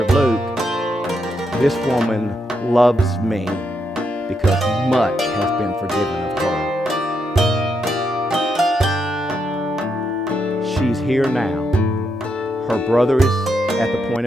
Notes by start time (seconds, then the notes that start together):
Already playing: C5
0.08 A#2 A#3 D5, darbuka dum
0.57 F3 A3 D4 F4 C5, darbuka tek
1.04 F2, darbuka tek
1.09 F3 G3 A#4
1.16 A#4
1.23 G3 A#4
1.30 G3 A#4
1.37 G3 A#4
1.47 G3 A#4
1.53 G3 A#3 D4 F4 A#4, darbuka tek
1.60 G3 A#4
1.68 G3 A#4
1.74 G3 A#4, darbuka tek
1.81 G3 A#4
1.89 G3 A#4
1.97 G3 A#4, darbuka tek
2.04 A#2
2.50 A#3 D4 F4, darbuka tek
2.99 F2, darbuka dum
3.47 A#3 D4 F4, darbuka tek
3.96 A#3 D4 F4, darbuka tek
4.44 D#3 A#3 D#5, darbuka dum
4.51 D4 F5
4.61 C4 D#5
4.92 D#4 F4 G4, darbuka tek
5.19 A#3 D5
5.41 A#2, darbuka tek
5.89 D#4 F4 G4 D#5, darbuka tek
5.94 C4
6.14 darbuka tek
6.37 D#3 G3 C5, darbuka tek
6.86 A#3 D#4 F4 G4, darbuka tek
6.90 D5
7.36 A#2 A#3 D#5, darbuka dum
7.83 A#3 D#4 F4 G4 D5, darbuka tek
8.31 C4 D#4 D#5, darbuka tek
8.35 F4 G4
8.55 D4 F5
8.80 D3 D4 G5, darbuka dum
9.06 darbuka tek
9.30 F#3 D4 A4, darbuka tek
9.54 darbuka tek
9.78 A2, darbuka tek
10.03 darbuka tek
10.27 F#3 D4, darbuka tek
10.31 A4
10.51 darbuka tek
10.76 D3, darbuka tek, darbuka dum
11.24 F#3 D4 A4, darbuka tek
11.49 darbuka tek
11.73 A2, darbuka dum
11.97 darbuka tek
12.21 D4 A4, darbuka tek
12.25 F#4
12.46 darbuka tek
12.70 D4 F#4 A4, darbuka tek
12.95 darbuka tek
13.19 G2 D5, darbuka dum
13.46 C5
13.69 G3 A#3 D4 A#4, darbuka tek